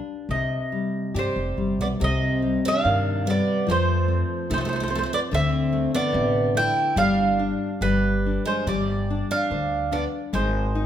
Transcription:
Already playing: nylon-string guitar G3 D4, mandolin F5
0.29 upright bass C2, nylon-string guitar C3, mandolin D#5
0.72 nylon-string guitar G3
1.14 upright bass G2, twelve-string acoustic guitar G3, nylon-string guitar G4
1.19 mandolin C5
1.36 upright bass F1
1.57 upright bass G1, nylon-string guitar G3
1.79 upright bass B1, twelve-string acoustic guitar B3, mandolin D5
2.00 upright bass C2, nylon-string guitar C3, twelve-string acoustic guitar C4
2.04 mandolin D#5
2.42 nylon-string guitar G3
2.65 twelve-string acoustic guitar D4, mandolin F5
2.84 upright bass G2, nylon-string guitar D#3
3.25 nylon-string guitar G3, twelve-string acoustic guitar B3
3.30 mandolin D5
3.67 upright bass F2, nylon-string guitar F3, twelve-string acoustic guitar A3
3.71 mandolin C5
4.08 nylon-string guitar C4
4.50 upright bass C2, twelve-string acoustic guitar A3, nylon-string guitar D#4, mandolin C5
4.58 twelve-string acoustic guitar A3, mandolin C5
4.65 twelve-string acoustic guitar A3, mandolin C5
4.73 twelve-string acoustic guitar A3, mandolin C5
4.80 twelve-string acoustic guitar A3, mandolin C5
4.88 twelve-string acoustic guitar A3, nylon-string guitar C4, mandolin C5
4.95 twelve-string acoustic guitar A3, mandolin C5
5.03 twelve-string acoustic guitar A3, mandolin C5
5.13 twelve-string acoustic guitar B3, mandolin D5
5.31 upright bass D2, nylon-string guitar D3, twelve-string acoustic guitar C4, mandolin E5
5.73 nylon-string guitar A3
5.95 twelve-string acoustic guitar B3, mandolin D5
6.12 upright bass A1, nylon-string guitar C3
6.55 nylon-string guitar A3, twelve-string acoustic guitar E4, mandolin G5
6.96 upright bass G1, nylon-string guitar G3, twelve-string acoustic guitar D4, mandolin F5
7.39 nylon-string guitar D4
7.81 upright bass G1, nylon-string guitar G3, twelve-string acoustic guitar G3, mandolin B4
8.26 nylon-string guitar D4
8.45 twelve-string acoustic guitar G#3, mandolin C5
8.67 upright bass G1, twelve-string acoustic guitar G3, nylon-string guitar G3, mandolin D5
9.10 nylon-string guitar D4
9.31 twelve-string acoustic guitar D4, mandolin F5
9.51 upright bass D2, nylon-string guitar C5
9.91 twelve-string acoustic guitar B3, nylon-string guitar D4, mandolin D5
10.33 upright bass G#1, nylon-string guitar G#3, twelve-string acoustic guitar G#3, mandolin C5
10.75 nylon-string guitar D#4

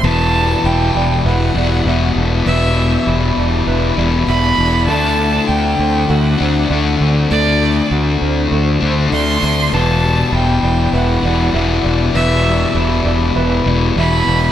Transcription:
0.03 fingered electric bass E1, distorted electric guitar E2 B2 E3, clean electric guitar E2, string section E3 D4 E4 G4 D5, felt piano B4, violin A5
0.35 clean electric guitar G3
0.64 fingered electric bass E1, clean electric guitar E4, violin G5
0.95 fingered electric bass E1, clean electric guitar D4, felt piano D5
1.25 fingered electric bass E1, clean electric guitar E4, felt piano B4, violin F#5
1.55 fingered electric bass E1, distorted electric guitar E2 B2 E3, clean electric guitar G3, felt piano D5
1.85 fingered electric bass E1, distorted electric guitar E2 B2 E3, clean electric guitar E3, felt piano E5
2.16 fingered electric bass E1, clean electric guitar D4
2.46 fingered electric bass E1, distorted electric guitar E2 B2 E3, clean electric guitar E2, felt piano B4, violin E5
2.76 clean electric guitar G3
3.07 fingered electric bass E1, clean electric guitar E4
3.37 fingered electric bass E1, clean electric guitar D4, felt piano D5
3.67 fingered electric bass E1, clean electric guitar E4, felt piano B4
3.97 fingered electric bass E1, distorted electric guitar E2 B2 E3, clean electric guitar G3, felt piano D5
4.26 fingered electric bass E1, distorted electric guitar E2 B2 E3, clean electric guitar E3, felt piano E5, violin B5
4.58 fingered electric bass E1, clean electric guitar D4
4.88 fingered electric bass D2, distorted electric guitar D3 A3 D4, string section D3 C4, clean electric guitar D3, felt piano A4, violin A5
5.19 clean electric guitar A3
5.48 fingered electric bass D2, violin G5
5.79 fingered electric bass D2, clean electric guitar C4, felt piano C5
6.09 fingered electric bass D2, clean electric guitar F#4, felt piano A4, violin F#5
6.38 fingered electric bass D2, distorted electric guitar D3 A3 D4, clean electric guitar A3, felt piano C5
6.69 fingered electric bass D2, distorted electric guitar D3 A3 D4, clean electric guitar D3, felt piano D5
7.00 fingered electric bass D2, clean electric guitar C4
7.29 fingered electric bass D2, distorted electric guitar D3 A3 D4, clean electric guitar D3, felt piano A4, violin D5
7.61 clean electric guitar A3
7.91 fingered electric bass D2, clean electric guitar F#4
8.21 fingered electric bass D2, clean electric guitar C4, felt piano C5
8.51 fingered electric bass D2, clean electric guitar F#4, felt piano A4
8.80 fingered electric bass D2, distorted electric guitar D3 A3 D4, clean electric guitar A3, felt piano C5
9.11 fingered electric bass D2, distorted electric guitar D3 A3 D4, clean electric guitar D3, felt piano D5, violin C6
9.41 fingered electric bass D2, clean electric guitar C4
9.71 fingered electric bass E1, distorted electric guitar E2 B2 E3, clean electric guitar E2, string section E3 B3 G4 D5, felt piano B4, violin A5
10.03 clean electric guitar G3
10.32 fingered electric bass E1, clean electric guitar E4, violin G5
10.63 fingered electric bass E1, clean electric guitar D4, felt piano D5
10.93 fingered electric bass E1, clean electric guitar E4, felt piano B4, violin F#5
11.23 fingered electric bass E1, distorted electric guitar E2 B2 E3, clean electric guitar G3, felt piano D5
11.53 fingered electric bass E1, distorted electric guitar E2 B2 E3, clean electric guitar E3, felt piano E5
11.84 fingered electric bass E1, clean electric guitar D4
12.14 fingered electric bass E1, distorted electric guitar E2 B2, clean electric guitar E2, felt piano B4, violin E5
12.18 distorted electric guitar E3
12.44 clean electric guitar G3
12.75 fingered electric bass E1, clean electric guitar E4
13.05 fingered electric bass E1, clean electric guitar D4, felt piano D5
13.36 fingered electric bass E1, clean electric guitar E4, felt piano B4
13.65 fingered electric bass E1, distorted electric guitar E2 B2 E3, clean electric guitar G3, felt piano D5
13.96 fingered electric bass E1, distorted electric guitar E2 B2 E3, clean electric guitar E3, felt piano E5, violin B5
14.27 fingered electric bass E1, clean electric guitar D4

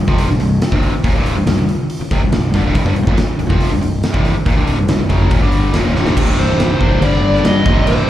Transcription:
0.07 fingered electric bass F1, overdriven electric guitar F2 C3 F3, kick
0.18 open hi-hat
0.28 fingered electric bass C1, overdriven electric guitar C2 G2, snare
0.39 fingered electric bass C1, overdriven electric guitar C2 G2, open hi-hat
0.62 snare, open hi-hat
0.72 fingered electric bass C1, overdriven electric guitar C2 G2 C3, kick
0.83 open hi-hat
0.92 muted fingered electric bass stroke, muted overdriven electric guitar stroke
1.04 fingered electric bass D#1, overdriven electric guitar D#2 A#2, kick, open hi-hat
1.13 fingered electric bass C1, overdriven electric guitar C2 G2 C3
1.26 open hi-hat
1.35 fingered electric bass C1, overdriven electric guitar C2 G2
1.46 fingered electric bass C1, overdriven electric guitar C2 G2, snare, open hi-hat
1.56 fingered electric bass C1, overdriven electric guitar C2 G2
1.68 muted fingered electric bass stroke, muted overdriven electric guitar stroke, open hi-hat
1.90 open hi-hat
2.00 muted fingered electric bass stroke, muted overdriven electric guitar stroke
2.11 fingered electric bass F1, overdriven electric guitar F2 C3, kick, open hi-hat
2.21 fingered electric bass C1, overdriven electric guitar C2 G2
2.32 fingered electric bass C1, overdriven electric guitar C2 G2, snare, open hi-hat
2.54 fingered electric bass G1, overdriven electric guitar G2 D3, kick, open hi-hat
2.65 fingered electric bass C1, overdriven electric guitar C2 G2
2.75 fingered electric bass C1, overdriven electric guitar C2 G2, kick, open hi-hat
2.85 fingered electric bass G1, overdriven electric guitar G2 D3, kick
2.96 fingered electric bass C1, overdriven electric guitar C2 G2, open hi-hat
3.07 fingered electric bass D#1, overdriven electric guitar D#2 A#2, kick
3.18 muted overdriven electric guitar stroke, muted fingered electric bass stroke, snare, open hi-hat
3.39 fingered electric bass C1, overdriven electric guitar C2 G2, open hi-hat
3.49 fingered electric bass F1, overdriven electric guitar F2 C3 F3, kick
3.61 open hi-hat
3.71 fingered electric bass C1, overdriven electric guitar C2 G2
3.82 fingered electric bass C1, overdriven electric guitar C2 G2, open hi-hat
4.03 snare, open hi-hat
4.13 fingered electric bass C1, overdriven electric guitar C2 G2 C3, kick
4.25 open hi-hat
4.36 muted overdriven electric guitar stroke, muted fingered electric bass stroke
4.46 fingered electric bass D#1, overdriven electric guitar D#2 A#2, kick, open hi-hat
4.56 fingered electric bass C1, overdriven electric guitar C2 G2 C3
4.67 open hi-hat
4.78 fingered electric bass C1, overdriven electric guitar C2 G2
4.88 fingered electric bass C1, overdriven electric guitar C2 G2, snare, open hi-hat
4.99 fingered electric bass C1, overdriven electric guitar C2 G2
5.09 fingered electric bass F#1, overdriven electric guitar F#2 C#3 F#3, kick, open hi-hat
5.31 fingered electric bass D#1, overdriven electric guitar D#2 A#2, kick, open hi-hat
5.41 fingered electric bass G1, overdriven electric guitar G2 D3 G3
5.52 open hi-hat
5.73 fingered electric bass C1, overdriven electric guitar C2 G2, snare, open hi-hat
5.83 fingered electric bass D#1, overdriven electric guitar D#2 A#2
5.95 fingered electric bass C1, overdriven electric guitar C2 G2 C3, snare
6.07 snare
6.15 fingered electric bass C1, overdriven electric guitar C2 G2 C3, kick, crash
6.29 snare
6.37 fingered electric bass C1, lead electric guitar C5
6.59 fingered electric bass C1, snare, crash
6.79 fingered electric bass C1, overdriven electric guitar G2 C3, kick
6.83 overdriven electric guitar C2
7.01 fingered electric bass G1, overdriven electric guitar G2 D3 G3, lead electric guitar D5, crash
7.23 fingered electric bass G1
7.34 snare
7.44 fingered electric bass G2, lead electric guitar D#5, snare, crash
7.65 fingered electric bass C1, overdriven electric guitar C2 G2 C3, kick
7.87 fingered electric bass C1, lead electric guitar C5, crash

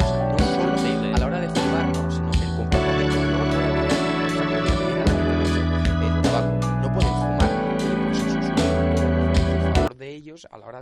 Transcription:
Already playing: fingered electric bass B1, grand piano E3 D4 F#4 G4 C#5 F#5 B5 D6
0.00 grand piano E5 A5, kick, closed hi-hat
0.21 grand piano D5 G5
0.37 fingered electric bass A1, grand piano A2 C#4 G4 B4 F#5, tonewheel organ G3 B3 C#4 F#5, kick, closed hi-hat, tambourine
0.77 closed hi-hat, tambourine
1.17 kick, closed hi-hat
1.55 fingered electric bass E2, tonewheel organ G3 B3 C#4 F#5, grand piano C#4 G4 B4 A5, snare, closed hi-hat, tambourine
1.94 closed hi-hat
2.32 kick, closed hi-hat, tambourine
2.71 fingered electric bass D2, grand piano D3 D4 F#4 C#5 E5, tonewheel organ F#3 D4 E4 C#5 F#5 A5, kick, closed hi-hat, tambourine
3.10 tonewheel organ F#5, closed hi-hat, tambourine
3.51 tonewheel organ A4 C#5 E5, closed hi-hat
3.88 fingered electric bass A1, grand piano D4 F#4 C#5 E5, snare, closed hi-hat, tambourine
4.29 closed hi-hat
4.65 tonewheel organ D5, kick, closed hi-hat, tambourine
5.01 grand piano D4 G#4, tonewheel organ D5 E5
5.05 fingered electric bass E2, grand piano E3 B4 D#5, tonewheel organ F#3 G#3 D4 G#4 B4, kick, closed hi-hat, tambourine
5.13 grand piano E5
5.45 closed hi-hat, tambourine
5.85 kick, closed hi-hat
6.23 fingered electric bass B1, grand piano D4 G#4 B4 E5, snare, closed hi-hat, tambourine
6.62 grand piano G#5 D6, closed hi-hat
7.00 grand piano F#5 B5, kick, closed hi-hat, tambourine
7.21 grand piano D5 G#5
7.39 fingered electric bass A1, grand piano A2 C#4 A4 B4 G5, tonewheel organ G3 B3, kick, closed hi-hat, tambourine
7.43 tonewheel organ C#4
7.79 closed hi-hat, tambourine
8.19 closed hi-hat
8.56 fingered electric bass E2, grand piano B3 A4 B4 E5, snare, closed hi-hat, tambourine
8.63 grand piano C#4
8.97 closed hi-hat
9.34 kick, closed hi-hat, tambourine
9.74 fingered electric bass D2, grand piano D3 D4 F#4 B4 E5, tonewheel organ F#3 B3 E4, kick, closed hi-hat, tambourine

